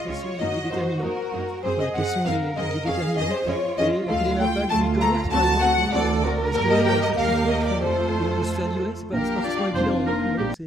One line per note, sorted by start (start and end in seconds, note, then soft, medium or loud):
0.00 0.36 F4 medium
0.08 0.17 C#2 medium
0.08 0.17 C#4 medium
0.08 0.17 F4 medium
0.08 0.38 C#5 medium
0.08 0.39 C#5 medium
0.08 0.40 C#5 medium
0.39 0.48 F#2 medium
0.39 0.48 A#3 medium
0.39 0.48 D#4 medium
0.39 1.62 F#4 medium
0.39 0.71 D#5 medium
0.39 0.69 D#5 medium
0.39 0.72 D#5 medium
0.70 0.79 F#2 medium
0.70 0.79 A#3 medium
0.70 0.80 D#4 medium
0.70 1.00 C5 medium
0.70 1.01 C5 medium
0.70 0.79 C5 medium
1.01 1.10 F#2 medium
1.01 1.11 A#3 medium
1.01 1.10 D#4 medium
1.01 1.60 A#4 medium
1.01 1.63 A#4 medium
1.33 1.41 F#2 medium
1.33 1.42 A#3 medium
1.33 1.42 D#4 medium
1.63 1.72 F#2 medium
1.63 1.72 C4 medium
1.63 1.72 G#4 medium
1.63 2.24 G#4 medium
1.63 1.78 C5 loud
1.63 1.70 C5 medium
1.63 1.79 C5 medium
1.79 1.94 D#5 medium
1.79 1.86 D#5 medium
1.94 2.03 F#2 medium
1.94 2.03 C4 medium
1.94 2.03 G#4 medium
1.94 2.23 F#5 medium
1.94 2.03 F#5 medium
1.94 2.25 F#5 medium
2.25 2.33 F#2 medium
2.25 2.33 C4 medium
2.25 2.33 G#4 medium
2.25 2.85 A#4 medium
2.25 2.53 F5 loud
2.25 2.33 F5 medium
2.25 2.34 F5 medium
2.56 2.64 F#2 medium
2.56 2.64 C4 medium
2.56 2.64 G#4 medium
2.56 2.84 D#5 medium
2.56 2.64 D#5 medium
2.56 2.86 D#5 medium
2.85 2.94 F2 medium
2.85 2.94 C#4 medium
2.85 3.47 G#4 medium
2.85 2.94 G#4 medium
2.85 3.14 F5 loud
2.85 2.95 F5 loud
2.85 3.17 F5 medium
3.16 3.24 F2 medium
3.16 3.25 C#4 medium
3.16 3.25 G#4 medium
3.16 3.30 D#5 loud
3.16 3.32 D#5 medium
3.32 3.46 C5 medium
3.32 3.47 C5 medium
3.32 3.38 C5 medium
3.47 3.55 F2 medium
3.47 3.55 C#4 medium
3.47 4.68 F4 medium
3.47 3.55 G#4 medium
3.47 3.76 C#5 loud
3.47 3.78 C#5 medium
3.47 3.56 C#5 medium
3.78 3.86 F2 medium
3.78 3.86 C#4 medium
3.78 3.86 G#4 medium
3.78 3.86 D#5 medium
3.78 4.07 D#5 loud
4.08 4.63 D2 medium
4.08 4.16 A3 medium
4.08 4.16 A4 medium
4.08 4.39 F5 medium
4.08 4.37 F5 medium
4.08 4.39 F5 medium
4.39 4.47 A3 medium
4.39 4.47 A4 medium
4.39 4.69 G5 loud
4.39 4.68 G5 loud
4.39 4.48 G5 loud
4.69 5.24 D2 loud
4.69 4.78 A3 medium
4.69 5.30 F4 medium
4.69 4.78 A4 medium
4.69 4.78 A5 loud
4.69 4.99 A5 loud
5.00 5.09 A3 medium
5.00 5.09 A4 medium
5.00 5.30 A#5 loud
5.00 5.09 A#5 loud
5.00 5.29 A#5 loud
5.31 5.85 D2 loud
5.31 5.40 C4 medium
5.31 5.91 F#4 medium
5.31 5.40 F#4 medium
5.31 5.39 A5 loud
5.31 5.60 A5 loud
5.31 5.61 A5 loud
5.61 5.70 C4 medium
5.61 5.70 F#4 medium
5.61 5.90 F#5 loud
5.61 5.92 F#5 loud
5.61 5.93 F#5 loud
5.92 6.47 D2 loud
5.92 6.01 C4 medium
5.92 6.01 F#4 medium
5.92 6.23 A4 medium
5.92 6.23 D5 loud
5.92 6.21 D5 loud
5.92 6.23 D5 medium
6.23 6.31 C4 medium
6.23 6.31 F#4 medium
6.23 7.16 A#4 loud
6.54 7.13 G2 loud
6.54 7.13 A#3 medium
6.54 7.14 G4 loud
6.54 6.69 A#4 loud
6.54 6.61 A#4 loud
6.54 6.69 A#4 loud
6.70 6.85 D#5 loud
6.70 6.76 D#5 medium
6.70 6.86 D#5 loud
6.85 7.00 G5 loud
6.85 6.92 G5 loud
6.85 7.01 G5 loud
7.01 7.16 D#5 loud
7.01 7.08 D#5 medium
7.01 7.09 D#5 medium
7.16 7.81 D#2 medium
7.16 7.81 A#3 medium
7.16 7.81 G4 medium
7.16 7.81 A#4 medium
7.16 7.47 F5 loud
7.16 7.26 F5 medium
7.16 7.50 F5 loud
7.48 7.64 D#5 loud
7.48 7.66 D#5 medium
7.48 7.57 D#5 medium
7.65 7.81 D5 medium
7.65 7.73 D5 medium
7.65 7.82 D5 medium
7.81 8.92 F2 medium
7.81 8.90 A3 medium
7.81 8.92 F4 medium
7.81 8.78 A4 medium
7.81 8.76 C5 medium
7.81 8.79 C5 medium
9.11 9.62 A#1 medium
9.11 9.62 A#2 medium
9.11 9.42 A#3 medium
9.11 9.41 D4 medium
9.11 10.34 D4 medium
9.11 9.72 G4 medium
9.11 9.42 A#4 medium
9.11 10.39 F5 medium
9.43 9.58 D4 medium
9.43 9.73 F4 medium
9.43 9.58 D5 medium
9.43 9.75 D5 medium
9.43 9.68 D6 medium
9.75 10.25 F1 medium
9.75 10.25 F2 medium
9.75 10.06 C4 medium
9.75 10.04 D#4 medium
9.75 10.38 F4 medium
9.75 9.89 C5 medium
9.75 9.83 C5 medium
10.06 10.38 A#3 medium
10.06 10.35 D4 medium
10.06 10.37 A#4 medium
10.06 10.15 A#4 medium
10.06 10.30 D6 medium
10.37 10.54 A#1 medium
10.37 10.54 A#2 medium
10.37 10.53 G3 medium
10.37 10.54 A#3 medium
10.37 10.54 C4 medium
10.37 10.54 D#4 medium
10.37 10.52 G4 medium
10.37 10.46 G4 medium
10.37 10.54 G5 medium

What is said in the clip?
Quels sont les, déterminants? Voilà, quels sont les, déterminants? Et euh, quel est l'impact du e-commerce, par exemple hein, euh, Est-ce qu'il vaut mieux faire ses courses ou, se faire livrer? C'est pas, pas forcément évident non plus. Hein,